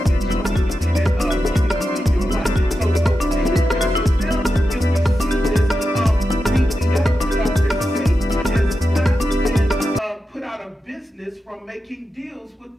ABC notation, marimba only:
X:1
M:4/4
L:1/16
Q:"Swing 16ths" 1/4=120
K:Em
V:1 name="Marimba"
z2 E z F z2 d B D F z F d D B, | z2 E z F z2 d B D e z B B F E | z2 E z G z2 d B D G z G d D B, | z2 E z G z2 d B D G z G d D B, |
z2 E z G z2 d B D G z G d D B, |]